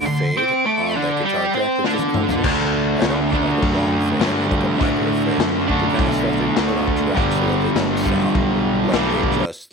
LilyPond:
<<
  \new Staff \with { instrumentName = "Lead electric guitar" } { \time 4/4 \key d \major \tempo 4 = 102 c'''8 d'''4 r2 r8 | r1 | r1 | r1 | }
  \new Staff \with { instrumentName = "Distorted electric guitar" } { \time 4/4 \key d \major d8 <c' c''>8 <a a'>8 <d d'>8 <g g'>8 <c' c''>8 <d d'>4 | <d a d'>4. <d a d'>4. <d a d'>4 | <d a d'>4. <d a d'>4. <d a d'>4 | <g, d g>4. <g, d g>4. <g, d g>4 | }
  \new Staff \with { instrumentName = "Picked electric bass" } { \clef bass \time 4/4 \key d \major r1 | d,4 d,4 fis,4 g,4 | a,4 fis,4 b,,4 d,4 | g,,4 g,,4 b,,4 b,,4 | }
  \new DrumStaff \with { instrumentName = "Drums" } \drummode { \time 4/4 r4 r4 r4 sn16 tommh16 toml16 tomfh16 | <cymc bd>4 <cymc sn>8 bd8 <cymc bd>4 <cymc sn>8 bd8 | <cymc bd>4 <cymc sn>8 bd8 <cymc bd>4 <cymc sn>8 bd8 | <cymc bd>4 <cymc sn>8 bd8 <cymc bd>4 <cymc sn>8 bd8 | }
>>